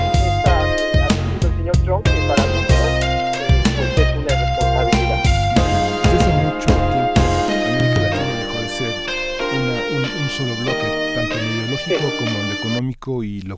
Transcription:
0.00 0.37 D#4 medium
0.00 0.37 F4 medium
0.00 0.37 G#4 medium
0.00 0.38 C5 medium
0.00 0.48 F5 medium
0.14 0.37 G1 loud
0.14 kick loud
0.14 open hi-hat medium
0.45 0.69 F1 medium
0.45 1.62 D#4 medium
0.45 1.62 F4 medium
0.45 1.62 G#4 medium
0.45 1.62 C5 medium
0.45 1.06 D#5 medium
0.45 kick loud
0.45 closed hi-hat medium
0.78 closed hi-hat medium
0.94 1.06 F1 loud
0.94 kick medium
1.10 1.33 F1 loud
1.10 snare loud
1.10 closed hi-hat medium
1.10 tambourine medium
1.42 1.65 F1 loud
1.42 kick medium
1.42 closed hi-hat medium
1.74 1.97 F1 loud
1.74 kick loud
1.74 closed hi-hat medium
2.05 2.29 F1 loud
2.05 2.69 D#4 medium
2.05 2.67 F4 medium
2.05 2.70 G#4 medium
2.05 2.68 C5 medium
2.05 2.72 C5 medium
2.05 kick loud
2.05 closed hi-hat medium
2.37 2.61 F1 loud
2.37 snare loud
2.37 closed hi-hat medium
2.37 tambourine medium
2.69 3.15 C2 loud
2.69 3.61 C3 medium
2.69 3.85 F4 medium
2.69 3.85 G4 medium
2.69 3.85 A#4 medium
2.69 3.86 C5 medium
2.69 3.02 D#5 medium
2.69 kick loud
2.69 open hi-hat medium
3.01 3.34 F5 loud
3.01 closed hi-hat medium
3.33 3.84 D5 loud
3.33 closed hi-hat medium
3.49 3.61 C2 medium
3.49 kick medium
3.65 3.88 C2 loud
3.65 snare loud
3.65 closed hi-hat loud
3.65 tambourine medium
3.84 3.98 C5 loud
3.97 4.20 C2 loud
3.97 4.07 D#5 medium
3.97 kick medium
3.97 closed hi-hat medium
4.29 4.52 C2 loud
4.29 4.95 F5 loud
4.29 closed hi-hat medium
4.60 4.84 C2 loud
4.60 5.48 F4 medium
4.60 5.48 G4 medium
4.60 5.48 A#4 medium
4.60 5.48 C5 medium
4.60 closed hi-hat medium
4.92 5.16 C2 loud
4.92 5.26 G5 loud
4.92 snare loud
4.92 closed hi-hat medium
4.92 tambourine medium
5.25 5.48 G1 medium
5.25 7.45 F5 loud
5.25 kick loud
5.25 open hi-hat medium
5.56 5.78 F1 loud
5.56 5.78 D#4 loud
5.56 5.78 F4 loud
5.56 5.78 G#4 loud
5.56 5.79 C5 loud
5.56 kick loud
5.56 snare loud
5.56 crash medium
6.04 6.18 F1 loud
6.04 6.18 D#4 loud
6.04 6.18 F4 loud
6.04 6.18 G#4 loud
6.04 6.19 C5 loud
6.04 kick loud
6.04 snare loud
6.20 6.42 F1 loud
6.20 6.42 D#4 medium
6.20 6.42 F4 medium
6.20 6.42 G#4 medium
6.20 6.43 C5 medium
6.20 kick loud
6.20 snare loud
6.68 6.90 F1 loud
6.68 6.90 D#4 medium
6.68 6.90 F4 medium
6.68 6.90 G#4 medium
6.68 6.90 C5 medium
6.68 kick loud
6.68 snare loud
7.16 7.38 F1 loud
7.16 7.38 D#4 medium
7.16 7.38 F4 medium
7.16 7.38 G#4 medium
7.16 7.38 C5 loud
7.16 kick loud
7.16 snare loud
7.16 crash medium
7.48 8.12 D#5 loud
7.48 high tom medium
7.80 mid tom medium
7.96 floor tom medium
8.11 9.04 G2 medium
8.11 9.28 D4 medium
8.11 9.28 F4 medium
8.11 9.28 G4 medium
8.11 9.28 A#4 medium
8.11 9.04 D5 medium
9.08 9.40 C5 medium
9.39 10.55 D4 medium
9.39 10.55 F4 medium
9.39 10.56 G4 medium
9.39 10.06 A#4 medium
9.39 10.56 C5 medium
10.04 10.67 D5 medium
10.67 11.59 D#3 medium
10.67 11.83 A#3 medium
10.67 11.83 D#4 medium
10.67 11.83 G4 medium
10.67 11.84 A#4 medium
10.67 11.31 D#5 medium
11.32 11.94 D5 medium
11.94 12.79 D4 medium
11.94 12.79 D#4 medium
11.94 12.79 G4 medium
11.94 12.79 A#4 medium
11.94 12.26 D5 medium
12.27 12.79 D5 medium

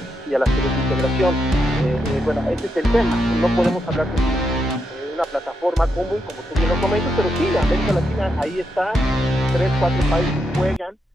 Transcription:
0.46 1.49 C2 loud
0.46 1.51 C3 medium
0.46 1.51 C4 loud
0.46 kick loud
0.46 ride loud
0.99 ride medium
1.52 1.77 D1 loud
1.52 1.77 D2 loud
1.52 1.78 D3 loud
1.52 kick loud
1.52 ride loud
1.79 2.04 D1 medium
1.79 2.05 D2 medium
2.05 2.56 D1 medium
2.05 2.48 D2 medium
2.05 ride medium
2.58 ride loud
2.84 3.61 A#1 loud
2.84 3.63 A#2 medium
2.84 3.63 A#3 loud
2.84 kick loud
3.11 ride medium
3.64 muted distorted electric guitar stroke medium
3.64 muted picked electric bass stroke soft
3.64 snare loud
3.64 ride loud
3.90 4.16 D1 medium
3.90 4.16 D2 medium
4.16 4.67 C2 loud
4.16 4.69 C3 loud
4.16 4.69 C4 loud
4.16 kick loud
4.16 ride medium
4.70 ride loud
5.24 ride medium
5.76 kick loud
5.76 ride loud
6.30 ride medium
6.55 7.59 F1 medium
6.55 7.61 F2 medium
6.55 7.61 F3 loud
6.55 kick loud
6.82 ride loud
7.36 ride medium
7.62 7.88 D1 loud
7.62 7.87 D2 medium
7.62 7.88 D3 loud
7.62 kick loud
7.88 8.39 D1 medium
7.88 8.32 D2 medium
7.88 snare loud
7.88 ride medium
8.42 ride medium
8.95 9.98 C2 loud
8.95 10.00 C3 loud
8.95 10.00 C4 loud
8.95 kick loud
8.95 ride loud
9.49 ride medium
10.00 10.26 D1 loud
10.00 10.26 D2 loud
10.00 10.26 D3 loud
10.00 kick loud
10.00 crash loud
10.28 10.54 D1 medium
10.28 10.53 D2 medium
10.54 10.76 D1 medium
10.54 10.76 D2 medium
10.54 ride medium

